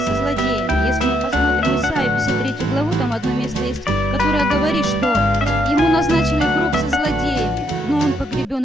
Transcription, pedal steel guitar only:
0.00 0.37 E5 loud
0.38 0.69 E5 loud
0.69 1.01 G5 loud
1.01 1.32 E5 loud
1.33 1.62 F#5 loud
1.63 1.83 E5 medium
1.84 1.89 F#5 medium
1.96 3.19 F#5 medium
3.87 4.20 D5 medium
4.20 4.38 B4 medium
4.39 4.52 B4 medium
4.50 4.68 D5 medium
4.69 5.03 D5 loud
5.03 5.41 F5 loud
5.41 5.46 E5 medium
5.47 5.76 F5 loud
5.79 6.11 G#5 loud
6.11 6.41 E5 medium
6.41 6.74 F#5 loud
6.74 6.79 E5 loud
6.93 7.04 F#5 loud

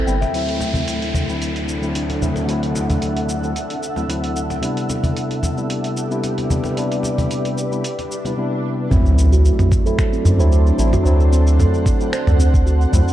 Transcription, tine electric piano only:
0.06 0.14 G3 medium
0.06 0.14 B3 medium
0.06 0.15 C4 medium
0.06 0.15 E4 loud
0.32 1.24 D2 medium
0.32 1.25 F#3 medium
0.32 1.25 A3 medium
0.32 1.26 C4 medium
0.36 1.26 E4 medium
1.28 1.79 D2 medium
1.28 1.79 F#3 medium
1.28 1.79 A3 medium
1.28 1.79 C4 medium
1.28 1.80 E4 medium
1.81 2.18 D2 medium
1.81 2.18 F#3 medium
1.81 2.19 A3 medium
1.81 2.19 C4 medium
1.81 2.19 E4 medium
2.21 2.45 D2 medium
2.21 2.45 F#3 medium
2.21 2.46 A3 medium
2.21 2.46 C4 medium
2.21 2.46 E4 medium
2.46 3.39 D2 medium
2.46 3.39 F#3 medium
2.46 3.40 A3 medium
2.46 3.40 C4 medium
2.50 3.41 E4 medium
3.42 3.52 D2 medium
3.42 3.53 F#3 medium
3.42 3.53 A3 medium
3.42 3.53 C4 medium
3.42 3.53 E4 medium
3.95 4.02 D2 medium
3.95 4.02 F#3 medium
3.95 4.03 A3 medium
3.95 4.03 C4 medium
3.95 4.03 E4 medium
4.08 4.59 D2 medium
4.08 4.59 F#3 medium
4.08 4.60 A3 medium
4.08 4.60 C4 medium
4.08 4.60 E4 medium
4.61 5.53 C3 medium
4.61 5.53 G3 medium
4.61 5.54 B3 medium
4.61 5.54 D4 medium
4.65 5.55 E4 medium
5.56 6.07 C3 medium
5.56 6.07 G3 medium
5.56 6.08 B3 medium
5.56 6.08 D4 medium
5.56 6.08 E4 medium
6.10 6.47 C3 medium
6.10 6.47 G3 medium
6.10 6.47 B3 medium
6.10 6.47 D4 medium
6.10 6.48 E4 medium
6.49 6.73 C3 medium
6.49 6.74 G3 medium
6.49 6.74 B3 medium
6.49 6.74 D4 medium
6.49 6.74 E4 medium
6.75 7.67 C3 medium
6.75 7.68 G3 medium
6.75 7.68 B3 medium
6.75 7.69 D4 medium
6.79 7.69 E4 medium
7.71 7.81 C3 medium
7.71 7.81 G3 medium
7.71 7.82 B3 medium
7.71 7.82 D4 medium
7.71 7.82 E4 medium
8.24 8.31 C3 medium
8.24 8.31 G3 medium
8.24 8.31 B3 medium
8.24 8.32 D4 medium
8.24 8.32 E4 medium
8.37 8.88 C3 medium
8.37 8.88 G3 medium
8.37 8.88 B3 medium
8.37 8.89 D4 medium
8.37 8.89 E4 medium
8.89 9.82 F#3 medium
8.89 9.82 A3 medium
8.89 9.83 C4 medium
8.89 9.83 E4 loud
9.85 10.36 F#3 medium
9.85 10.36 A3 medium
9.85 10.36 C4 medium
9.85 10.37 E4 medium
10.38 10.75 F#3 medium
10.38 10.76 A3 medium
10.38 10.76 C4 medium
10.38 10.76 E4 medium
10.78 11.02 F#3 medium
10.78 11.02 A3 medium
10.78 11.03 C4 medium
10.78 11.03 E4 medium
11.03 11.96 F#3 loud
11.03 11.96 A3 medium
11.03 11.97 C4 medium
11.07 11.98 E4 loud
11.99 12.10 F#3 medium
11.99 12.10 A3 medium
11.99 12.10 C4 medium
11.99 12.11 E4 medium
12.92 13.00 F#3 medium
12.92 13.00 A3 medium
12.92 13.00 C4 medium
12.92 13.01 E4 loud

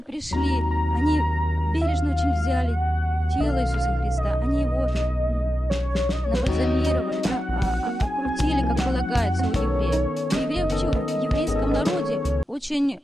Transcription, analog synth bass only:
0.33 3.36 D#2 medium
3.40 6.43 B1 medium
6.47 6.98 D#2 loud
7.24 7.34 A#1 soft
7.49 7.80 A#1 medium
8.25 8.31 C2 soft
8.41 9.03 C2 medium
9.16 9.48 F2 medium
9.55 10.06 B1 loud
10.31 10.41 F#1 soft
10.56 10.87 F#1 medium
11.32 11.38 G#1 soft
11.48 11.79 G#1 medium
12.25 12.43 C#2 medium

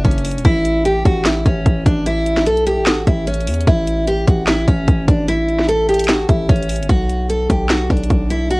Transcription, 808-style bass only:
0.05 0.37 F#1 loud
0.36 0.45 E1 loud
0.45 1.03 A1 loud
1.05 1.44 A1 loud
1.46 1.65 A1 loud
1.66 1.85 A1 loud
1.86 2.48 A1 loud
2.46 2.79 B1 loud
2.77 3.05 A1 loud
3.07 3.49 A1 loud
3.47 3.66 E2 loud
3.67 4.25 A1 loud
4.28 4.66 A1 loud
4.68 4.87 A1 loud
4.88 5.07 A1 loud
5.08 6.25 A1 loud
6.29 6.48 A1 loud
6.49 6.81 A1 loud
6.80 6.89 G1 loud
6.89 7.47 B1 loud
7.50 7.88 B1 loud
7.90 8.09 B1 loud
8.10 8.60 B1 loud

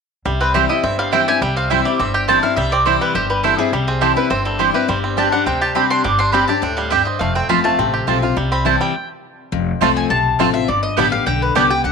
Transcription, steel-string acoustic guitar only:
0.25 0.81 C3 medium
0.54 0.69 E3 medium
0.54 0.69 G3 medium
0.54 0.69 C4 medium
0.54 0.69 E4 medium
0.70 0.84 C4 medium
0.70 0.83 E4 medium
0.83 1.39 G2 medium
1.12 1.27 E3 medium
1.12 1.27 G3 medium
1.12 1.27 C4 medium
1.12 1.27 E4 medium
1.28 1.42 C4 soft
1.28 1.41 E4 medium
1.42 1.97 C3 medium
1.71 1.85 E3 medium
1.71 1.85 G3 medium
1.71 1.85 C4 medium
1.71 1.84 E4 medium
1.85 2.00 C4 medium
1.85 1.99 E4 medium
2.00 2.55 G2 medium
2.28 2.43 E3 soft
2.28 2.43 G3 medium
2.28 2.43 C4 medium
2.28 2.42 E4 medium
2.43 2.58 C4 soft
2.43 2.57 E4 medium
2.57 3.12 C3 medium
2.85 3.13 E3 medium
2.85 3.14 G3 medium
2.85 3.14 C4 medium
2.85 3.14 E4 medium
3.15 3.70 G2 medium
3.44 3.58 E3 medium
3.44 3.59 G3 medium
3.44 3.59 C4 medium
3.44 3.57 E4 medium
3.58 3.73 C4 soft
3.58 3.72 E4 medium
3.73 4.28 C3 medium
4.02 4.16 E3 medium
4.02 4.17 G3 medium
4.02 4.17 C4 medium
4.02 4.15 E4 medium
4.16 4.31 C4 soft
4.16 4.30 E4 medium
4.30 4.86 G2 medium
4.59 4.74 E3 medium
4.59 4.74 G3 medium
4.59 4.74 C4 medium
4.59 4.72 E4 medium
4.74 4.89 C4 soft
4.74 4.88 E4 medium
4.88 5.44 G2 medium
5.17 5.32 G3 medium
5.17 5.32 C4 medium
5.17 5.32 D4 medium
5.17 5.31 G4 medium
5.32 5.47 D4 soft
5.32 5.46 G4 medium
5.47 6.02 C3 medium
5.75 6.03 G3 soft
5.75 6.03 C4 medium
5.75 6.04 D4 medium
5.75 6.04 G4 medium
6.04 6.60 G2 medium
6.33 6.48 G3 medium
6.33 6.48 C4 medium
6.33 6.48 D4 medium
6.33 6.47 G4 medium
6.48 6.63 D4 soft
6.48 6.62 G4 medium
6.63 6.90 A2 medium
6.92 7.19 G2 medium
7.21 7.76 F2 medium
7.49 7.64 F3 medium
7.49 7.64 A3 medium
7.49 7.64 C4 medium
7.49 7.63 F4 medium
7.64 7.79 C4 soft
7.64 7.78 F4 medium
7.79 8.34 C3 loud
8.07 8.22 F3 medium
8.07 8.22 A3 medium
8.07 8.22 C4 medium
8.07 8.21 F4 medium
8.22 8.37 C4 medium
8.22 8.36 F4 medium
8.37 8.92 C3 medium
8.65 8.93 E3 medium
8.65 8.93 G3 medium
8.65 8.93 C4 medium
8.65 8.94 E4 medium
9.52 10.07 F2 medium
9.81 10.09 F3 medium
9.81 10.09 A3 medium
9.81 10.09 C4 medium
9.81 10.10 F4 medium
10.10 10.65 C3 medium
10.39 10.54 F3 medium
10.39 10.54 A3 medium
10.39 10.54 C4 medium
10.39 10.53 F4 medium
10.54 10.68 C4 medium
10.54 10.67 F4 medium
10.68 11.23 G2 medium
10.97 11.12 D3 medium
10.97 11.12 G3 medium
10.97 11.12 B3 medium
10.97 11.11 G4 medium
11.12 11.26 B3 soft
11.12 11.26 G4 medium
11.27 11.54 D3 medium
11.55 11.70 D3 medium
11.55 11.70 G3 medium
11.55 11.70 B3 medium
11.55 11.69 G4 medium
11.70 11.84 B3 soft
11.70 11.84 G4 medium
11.85 11.92 D3 medium

